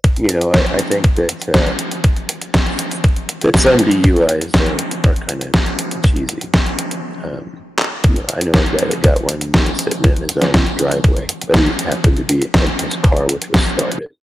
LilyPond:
\new DrumStaff \with { instrumentName = "Drums" } \drummode { \time 4/4 \tempo 4 = 120 <hh bd>16 hh16 hh16 hh16 <hh bd sn>16 hh16 hh16 hh16 <hh bd>16 hh16 hh16 hh16 <hh bd sn>16 hh16 hh16 hh16 | <hh bd>16 hh16 hh16 hh16 <hh bd sn>16 hh16 hh16 hh16 <hh bd>16 hh16 hh16 hh16 <hh bd sn>16 hh16 hh16 hh16 | <hh bd>16 hh16 hh16 hh16 <hh bd sn>16 hh16 hh16 hh16 <hh bd>16 hh16 hh16 hh16 <hh bd sn>16 hh16 hh16 hh16 | <hh bd>16 hh16 hh16 hh16 <hh bd sn>16 hh16 hh16 hh16 r4 r8 hc8 |
<hh bd>16 hh16 hh16 hh16 <hh bd sn>16 hh16 hh16 hh16 <hh bd>16 hh16 hh16 hh16 <hh bd sn>16 hh16 hh16 hh16 | <hh bd>16 hh16 hh16 <hh sn>16 <hh bd sn>16 hh16 hh16 hh16 <hh bd>16 hh16 hh16 hh16 <hh bd sn>16 hh16 hh16 hh16 | <hh bd>16 hh16 hh16 hh16 <hh bd sn>16 hh16 hh16 hh16 <hh bd>16 hh16 hh16 hh16 <hh bd sn>16 hh16 hh16 hh16 | }